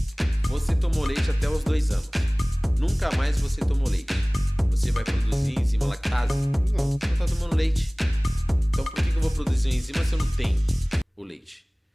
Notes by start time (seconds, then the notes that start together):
0.08 closed hi-hat, shaker
0.19 D#2, kick, clap, closed hi-hat, shaker
0.33 closed hi-hat, shaker
0.44 D#1, open hi-hat, high woodblock, shaker
0.57 closed hi-hat, shaker
0.69 D#2, kick, closed hi-hat, shaker
0.81 closed hi-hat, shaker
0.93 D#1, open hi-hat, shaker
1.06 closed hi-hat, high woodblock, shaker
1.17 D#2, kick, clap, closed hi-hat, shaker
1.30 closed hi-hat, shaker
1.42 D#1, open hi-hat, shaker
1.55 closed hi-hat, shaker
1.66 E2, kick, closed hi-hat, shaker
1.79 closed hi-hat, shaker
1.91 E1, open hi-hat, shaker
2.03 closed hi-hat, shaker
2.15 E2, kick, clap, closed hi-hat, shaker
2.28 closed hi-hat, shaker
2.39 E1, open hi-hat, high woodblock, shaker
2.52 closed hi-hat, shaker
2.64 E2, kick, closed hi-hat, shaker
2.77 closed hi-hat, shaker
2.88 E1, open hi-hat, shaker
3.01 closed hi-hat, shaker
3.12 E2, kick, clap, closed hi-hat, shaker
3.25 closed hi-hat, shaker
3.37 E1, open hi-hat, shaker
3.50 closed hi-hat, shaker
3.61 F#2, kick, closed hi-hat, shaker
3.74 closed hi-hat, shaker
3.86 F#1, open hi-hat, shaker
3.98 closed hi-hat, shaker
4.10 F#2, kick, clap, closed hi-hat, shaker
4.23 closed hi-hat, shaker
4.35 F#1, open hi-hat, high woodblock, shaker
4.47 closed hi-hat, shaker
4.59 F#2, kick, closed hi-hat, shaker
4.72 closed hi-hat, shaker
4.83 F#1, open hi-hat, shaker
4.96 closed hi-hat, high woodblock, shaker
5.07 F#2, kick, clap, closed hi-hat, shaker
5.20 closed hi-hat, shaker
5.32 C#3, open hi-hat, shaker
5.45 closed hi-hat, shaker
5.57 C#2, kick, closed hi-hat, shaker
5.69 closed hi-hat, shaker
5.81 C#3, open hi-hat, shaker
5.94 closed hi-hat, shaker
6.05 C#2, kick, clap, closed hi-hat, shaker
6.18 closed hi-hat, shaker
6.30 C#3, open hi-hat, high woodblock, shaker
6.42 closed hi-hat, shaker
6.54 C#2, kick, closed hi-hat, shaker
6.67 closed hi-hat, shaker
6.78 C#3, open hi-hat, shaker
6.91 closed hi-hat, shaker
7.02 C#2, kick, clap, closed hi-hat, shaker
7.16 closed hi-hat, shaker
7.27 D#1, open hi-hat, shaker
7.40 closed hi-hat, shaker
7.52 D#2, kick, closed hi-hat, shaker
7.64 closed hi-hat, shaker
7.76 D#1, open hi-hat, shaker
7.89 closed hi-hat, shaker
8.00 D#2, kick, clap, closed hi-hat, shaker
8.13 closed hi-hat, shaker
8.25 D#1, open hi-hat, high woodblock, shaker
8.38 closed hi-hat, shaker
8.49 D#2, kick, closed hi-hat, shaker
8.62 closed hi-hat, shaker
8.74 D#1, open hi-hat, high woodblock, shaker
8.86 closed hi-hat, high woodblock, shaker
8.98 D#2, kick, clap, closed hi-hat, shaker
9.11 closed hi-hat, shaker
9.22 D#1, open hi-hat, shaker
9.35 closed hi-hat, shaker
9.47 E2, kick, closed hi-hat, ride, shaker
9.59 closed hi-hat, shaker
9.71 E1, open hi-hat, shaker
9.84 closed hi-hat, shaker
9.95 E2, kick, clap, closed hi-hat, ride, shaker
10.08 closed hi-hat, shaker
10.20 E1, open hi-hat, high woodblock, shaker
10.33 closed hi-hat, shaker
10.44 E2, kick, closed hi-hat, ride, shaker
10.57 closed hi-hat, shaker
10.69 E1, open hi-hat, shaker
10.81 closed hi-hat, shaker
10.93 E2, kick, clap, closed hi-hat, ride, shaker